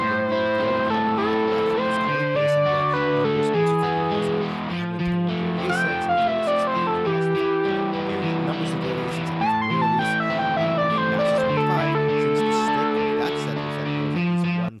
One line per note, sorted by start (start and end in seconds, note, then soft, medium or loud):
0.00 1.48 A2 medium
0.00 0.31 C5 loud
0.31 1.17 E4 medium
0.31 0.92 C5 loud
0.59 1.47 C4 medium
0.90 1.77 A3 medium
0.90 1.17 A4 medium
1.18 2.06 E4 medium
1.18 1.78 A4 loud
1.48 2.07 C4 medium
1.77 2.07 A3 medium
1.77 2.37 C5 loud
2.08 2.35 D3 medium
2.36 3.53 D3 medium
2.36 2.93 D5 loud
2.66 3.53 F#4 medium
2.93 3.53 D4 medium
2.93 3.26 B4 loud
3.24 3.54 A3 medium
3.24 3.56 A4 medium
3.54 4.69 E3 medium
3.54 4.42 G#4 medium
3.83 4.41 B3 medium
4.11 4.70 G#3 medium
4.42 4.71 B3 medium
4.70 4.98 F3 medium
5.00 5.87 F3 medium
5.29 6.16 A3 medium
5.58 6.45 C4 medium
5.69 6.07 G5 loud
5.88 6.75 F3 medium
6.09 6.27 F5 medium
6.18 7.06 A3 medium
6.27 6.46 E5 medium
6.46 7.06 C4 medium
6.46 6.66 D5 medium
6.67 6.86 C5 medium
6.76 7.05 F3 medium
6.87 7.06 A4 medium
7.05 7.34 E3 medium
7.05 8.21 G4 loud
7.35 8.21 E3 medium
7.65 8.51 G3 medium
7.93 8.81 B3 medium
8.23 9.10 E3 medium
8.53 9.41 G3 medium
8.82 9.42 B3 medium
9.12 9.41 E3 medium
9.40 10.89 A2 medium
9.40 9.60 A5 loud
9.62 9.81 C6 medium
9.70 10.58 E3 medium
9.82 9.98 A5 medium
9.99 10.90 A3 medium
9.99 10.19 G5 loud
10.20 10.38 E5 loud
10.30 11.19 C4 medium
10.39 10.56 G5 medium
10.57 11.48 E3 medium
10.57 10.77 E5 medium
10.78 10.97 D5 medium
10.91 12.39 A3 medium
10.98 11.17 C5 medium
11.19 11.49 C4 medium
11.19 11.37 D5 medium
11.38 11.56 C5 loud
11.49 11.78 D3 medium
11.57 11.76 A4 loud
11.77 12.08 D3 medium
11.77 11.94 E4 medium
11.95 13.69 A4 loud
12.09 12.96 D3 medium
12.39 13.25 A3 medium
12.68 13.55 D4 medium
12.97 13.85 D3 medium
13.26 14.14 A3 medium
13.56 14.15 D4 medium
13.86 14.15 D3 medium
14.16 14.43 F3 medium
14.45 14.69 F3 medium